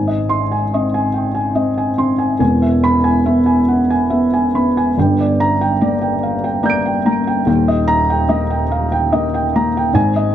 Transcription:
Already playing: G#1 G#2 G#5
0.07 D#5
0.29 C6
0.52 G#5
0.74 C4 D#5
0.94 G#5
1.14 G5
1.35 G#5
1.55 C4 D#5
1.78 G#5
1.98 C4 C6
2.18 G#5
2.39 E1 E2 G#5
2.62 E5
2.84 B5
3.04 G#5
3.26 B3 E5
3.46 G#5
3.68 F#5
3.90 G#5
4.10 B3 E5
4.33 G#5
4.55 B3 B5
4.77 G#5
4.97 G1 G2 G5
5.20 D5
5.40 A#5
5.61 G5
5.81 A#3 D5
6.01 G5
6.23 F5
6.44 G5
6.63 A#3 D5 A#5 G6
6.70 D7
6.86 G5
7.06 A#3 A#5
7.27 G5
7.46 D#1 D#2 G5
7.68 D#5
7.88 A#5
8.10 G5
8.29 A#3 D#5
8.50 G5
8.71 F5
8.92 G5
9.12 A#3 D#5
9.34 G5
9.56 A#3 A#5
9.77 G5
9.93 G#1 G#2 G#5
10.16 D#5

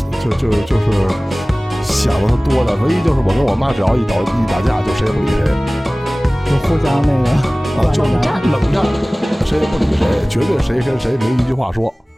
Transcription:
Already playing: F#1 C#4 E4
0.12 F#3 C#4 E4 A#4, closed hi-hat
0.31 E1, cross-stick, closed hi-hat
0.51 D#2 F#3 C#4 E4 A#4, closed hi-hat
0.71 G#1 D#4 G#4, kick, closed hi-hat
0.91 F#3 B3 D#4 G#4, closed hi-hat
1.02 C#4 E4
1.09 F#1, cross-stick, closed hi-hat
1.31 F#3 B3 D#4 F#4 G#4, closed hi-hat
1.49 G#1 D#4 F#4, kick, closed hi-hat
1.70 F#3 C4 D#4 G#4, closed hi-hat
1.89 C#2 D#4 G#4, cross-stick, closed hi-hat
2.10 G#1 F#3 C4 D#4 G#4, closed hi-hat
2.28 C#2 C#4 E4, kick, closed hi-hat
2.50 G#3 B3 E4 G#4, closed hi-hat
2.67 G#1 F#4, cross-stick, closed hi-hat
2.71 C#4
2.89 G#3 B3 E4 G#4, closed hi-hat
3.07 F#1 C#4 E4, kick, closed hi-hat
3.29 E3 A#3 C#4 F#4, closed hi-hat
3.48 E1, cross-stick, closed hi-hat
3.68 D#2 E3 A#3 C#4 F#4, open hi-hat
3.87 G#1 D#4 G#4, kick, closed hi-hat
4.08 F#3 B3 D#4 G#4, closed hi-hat
4.20 C#4 E4
4.26 F#1, cross-stick, closed hi-hat
4.48 F#3 B3 D#4 F#4 G#4, closed hi-hat
4.67 G#1 D#4 F#4, kick, closed hi-hat
4.87 F#3 C4 D#4 G#4, closed hi-hat
5.06 C#2 D#4 G#4, cross-stick, closed hi-hat
5.26 G#1 F#3 C4 D#4 G#4, closed hi-hat
5.46 C#2 E4 A#4, kick, closed hi-hat
5.66 E3 B3 C#4 G#4, closed hi-hat
5.84 B1 G#4 B4, cross-stick, closed hi-hat
6.05 E3 B3 C#4 G#4, closed hi-hat
6.24 F#1 F#4 A#4, kick, closed hi-hat
6.45 F#3 C#4 E4 A#4, closed hi-hat
6.64 G#1 E4 G#4, cross-stick, closed hi-hat
6.85 A#1 F#3 C#4 D#4 E4 F#4 A#4, closed hi-hat
7.03 G#1, kick, closed hi-hat
7.25 F#3 B3 D#4 G#4, closed hi-hat
7.43 F#1 D#4 F#4, cross-stick, closed hi-hat
7.64 F#3 B3 D#4 G#4, closed hi-hat
7.83 G#1 D#4 G#4, kick, closed hi-hat
8.03 F#3 C4 D#4 G#4, closed hi-hat
8.22 A#1 F#4 A#4, cross-stick, closed hi-hat
8.43 G#1 F#3 C4 D#4 G#4, open hi-hat
8.62 C#2 E4 G#4, kick, snare
8.73 snare
8.82 G#3 B3 E4 G#4, snare
8.93 snare
9.01 E2, snare
9.12 snare
9.22 G#3 B3 E4 G#4, snare
9.31 snare
9.41 D#2 D#4 G4, kick, snare
9.51 snare
9.61 G3 C#4 D#4 A#4, snare
9.71 snare
9.81 C#2, snare
9.91 snare
10.01 G3 G#3 B3 C#4 D#4 A#4, snare
10.11 snare
10.20 G#1, closed hi-hat
10.40 B3 D#4 G#4 B4, closed hi-hat
10.51 A#3 C#4
10.59 A#1, kick, cross-stick, closed hi-hat
10.80 B3 D#4 G#4 B4, closed hi-hat
10.99 B1, closed hi-hat
11.20 B3 D#4 G#4 B4, closed hi-hat
11.38 A#1 B3 E4, kick, cross-stick, closed hi-hat

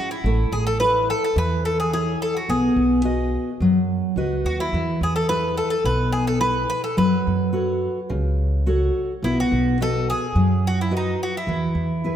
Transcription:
Already playing: C#4 E4 F#4 G#4
0.11 E4
0.24 A1 A3
0.52 A1 G#4
0.67 A4
0.80 E4 A4 B4 C#5
1.10 A4
1.24 A4
1.36 E2 E3 B4
1.65 A4
1.80 G#4
1.93 E4 G#4 A4 C#5
2.22 A4
2.37 F#4
2.49 B1 B3 G#4
2.76 B1
3.04 F#4 B4 D#5
3.61 F#2 F#3
4.16 C#2 F#4 B4 D#5
4.45 D#2 F#4
4.60 E4
4.73 E2 E3
5.01 E2 G#4
5.16 A4
5.29 E4 G#4 B4
5.57 A4
5.70 A4
5.84 B1 B2 B4
6.12 G#4
6.27 A4
6.40 E4 G#4 B4
6.70 B4
6.84 A4
6.97 F#2 F#3 B4
7.27 F#2
7.53 F#4 A4 C#5
8.09 C#2 C#3
8.66 F#4 A4 C#5
9.23 B1 B3 E4
9.40 F#4
9.52 B1
9.80 F#4 A4 B4 D#5
10.10 G#4
10.35 F#2 F#3
10.67 F#4
10.81 E4
10.91 F#4 B4 D#5
10.97 D#4
11.23 F#4
11.37 E4
11.47 E2 E3
11.75 E2
12.04 E4 G#4 B4

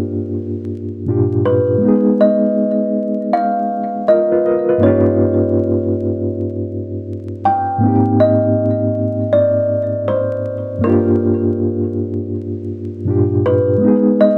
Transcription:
Already playing: G2 A#3 D4 F4 G4
1.05 G2 A#2 D4 F4
1.10 G4
1.46 B4
1.78 G#3 B3
1.85 D#4 G#4
2.21 D#5
3.33 F5
4.08 F4 A#4 D#5
4.31 F4 B4
4.46 A#4 D#5
4.69 F4 B4
4.78 G2 A#3 D#4
4.83 C#4 F4 C#5
4.88 G4
7.45 G5
7.78 G#2 A#3
7.83 C4 D#4
7.88 G4
8.20 D#5
9.33 D5
10.08 C5
10.79 G2 A#3
10.84 D4 F4 A#4
10.89 G4
13.05 G2 A#2 D4 F4
13.10 G4
13.46 B4
13.78 G#3 B3
13.85 D#4 G#4
14.21 D#5

